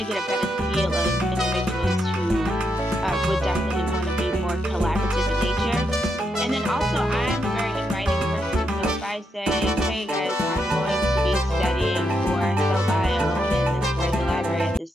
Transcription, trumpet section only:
0.00 E4 G4
0.12 G4 B4
0.28 G4 B4
0.59 G4 B4
0.75 B4 D5
0.89 B4 D5
1.37 B4 D#5
1.53 B4 D#5
1.69 F#4 B4
1.86 G4 B4
2.02 F#4 A4
2.29 D#4 F#4 G4
2.48 E4 A4
3.09 A4 C#5
3.40 G4 B4
3.73 F#4 A4
3.89 F#4 A4
4.05 B4 D5
4.97 F#4 A4
5.12 G4 B4
5.28 G4 B4
5.58 G4 B4
5.74 B4 D5
5.90 B4 D5
6.33 B4 E5
6.49 C5 E5
6.64 G#4 B4
6.79 G#4 B4
6.96 E4 G#4
7.27 B3 E4
7.43 E4 A4
8.05 A4 C#5
8.39 G4 B4
8.55 E4 A4
8.70 D4 G4
8.85 G4 A4 D5
9.49 F#4 A4 D5
9.65 F#4 A4 D5
9.79 F#4 A4 D5
10.11 D4 G4
10.26 F#4 A4
10.55 G4 B4
10.87 B4 D5
11.33 G4 C5
11.49 A4 C5
11.65 G4 B4
11.79 A4 C5
11.97 E4 G4
12.57 D4 G4
12.73 F#4 A4
13.06 G4 B4
13.36 B4 D5
13.82 G4 C5
13.98 A4 C5
14.13 E4 G4

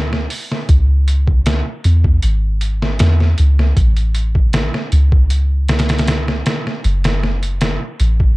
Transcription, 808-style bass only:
Already playing: D2
0.69 C#2
1.85 E2
2.24 G#1
3.01 E2
3.40 C#2
3.77 A1
4.93 C#2
6.85 F#1
8.00 A1

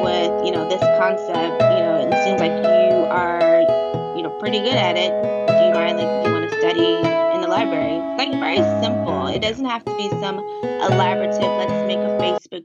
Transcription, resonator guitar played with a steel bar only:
0.81 E5
1.34 B4
1.60 E5
2.12 G5
2.64 E5
3.41 E5
5.48 E5
5.74 B4
6.24 G#4
6.52 A4
7.04 E4
10.92 F#5
11.42 B5

